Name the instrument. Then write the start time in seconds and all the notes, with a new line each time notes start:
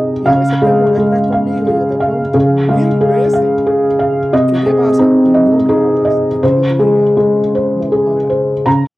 felt piano
Already playing: C3 C4 D#4 G#4 D#5
0.26 C#3 F5
0.61 G#3 G#4
0.97 G#3
1.32 F5
1.67 G#4
2.00 F5
2.34 C#3 G#4
2.68 G#3 F5
3.01 G#4
3.33 F5
3.67 G#4
3.99 F5
4.33 C3 D#5
4.66 C4 G#4
4.99 C4 D#4
5.34 D#5
5.69 D#4 G#4
6.05 D#5
6.43 C#3 C5
6.79 G#3 G#4
7.17 G#3
7.55 C5
7.92 G#4
8.29 C5
8.66 C#3 A#5